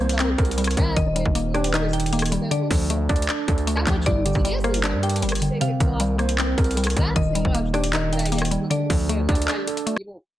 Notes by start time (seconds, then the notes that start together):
Already playing: C2 C3 D#3 G3 C4 A#4 F5
0.00 A#3 C5
0.09 closed hi-hat
0.19 C4, clap, closed hi-hat
0.38 C2 A#4, kick, closed hi-hat
0.45 closed hi-hat
0.51 closed hi-hat
0.57 G3, closed hi-hat
0.64 cross-stick, closed hi-hat
0.71 closed hi-hat
0.77 C2 D#3, kick, closed hi-hat
0.96 D#1 D#3 D#5, kick, closed hi-hat
1.16 G3 D#4, closed hi-hat
1.26 D#1, kick
1.35 A#3, closed hi-hat
1.54 D4 G4 D5, cross-stick, closed hi-hat
1.64 closed hi-hat
1.74 D#3 D#4 D#5, clap, closed hi-hat
1.93 D#4 G5, closed hi-hat
2.00 closed hi-hat
2.06 closed hi-hat
2.13 A#3, closed hi-hat
2.19 cross-stick, closed hi-hat
2.25 closed hi-hat
2.32 G3, closed hi-hat
2.51 D3 D4 D5, closed hi-hat
2.71 D2 F3 A4, kick, open hi-hat
2.90 A3, closed hi-hat
3.09 D2 D4 D5, kick, closed hi-hat
3.16 closed hi-hat
3.22 closed hi-hat
3.29 D4 D5, clap, closed hi-hat
3.48 D2 A4, kick, closed hi-hat
3.58 closed hi-hat
3.67 A3, closed hi-hat
3.77 cross-stick
3.86 D2 F3, kick, clap, closed hi-hat
4.06 G1 G2 G3 D5, kick, closed hi-hat
4.25 D3 G4, closed hi-hat
4.35 G1, kick
4.45 G3, closed hi-hat
4.64 A#3 A#4 C5, cross-stick, closed hi-hat
4.74 closed hi-hat
4.83 G3 D4 D5, clap, closed hi-hat
4.93 G2
5.03 G4 G5, closed hi-hat
5.09 closed hi-hat
5.16 closed hi-hat
5.22 G1 G3, closed hi-hat
5.29 cross-stick, closed hi-hat
5.35 closed hi-hat
5.41 D3, closed hi-hat
5.61 C3 C4 F5, closed hi-hat
5.80 C2 D#3 A#4, kick, closed hi-hat
6.00 G3, closed hi-hat
6.18 A#3 C5, cross-stick, closed hi-hat
6.29 closed hi-hat
6.38 C4, clap, closed hi-hat
6.57 C2 A#4, kick, closed hi-hat
6.64 closed hi-hat
6.71 closed hi-hat
6.77 G3, closed hi-hat
6.84 cross-stick, closed hi-hat
6.90 closed hi-hat
6.97 C2 D#3, kick, closed hi-hat
7.16 D#1 D#3 D#5, kick, closed hi-hat
7.35 G3 D#4, closed hi-hat
7.45 D#1, kick
7.54 A#3, closed hi-hat
7.73 D4 G4 D5, cross-stick, closed hi-hat
7.84 closed hi-hat
7.93 D#3 D#4 D#5, clap, closed hi-hat
8.13 D#4 G5, closed hi-hat
8.19 closed hi-hat
8.26 closed hi-hat
8.32 A#3, closed hi-hat
8.38 cross-stick, closed hi-hat
8.45 closed hi-hat
8.51 G3, closed hi-hat
8.70 D3 D4 D5, closed hi-hat
8.90 D2 F3 A4, kick, open hi-hat
9.09 A3, closed hi-hat
9.29 D2 D4 D5, kick, closed hi-hat
9.35 closed hi-hat
9.42 closed hi-hat
9.48 D4 D5, clap, closed hi-hat
9.67 A4, closed hi-hat
9.77 closed hi-hat
9.86 A3, closed hi-hat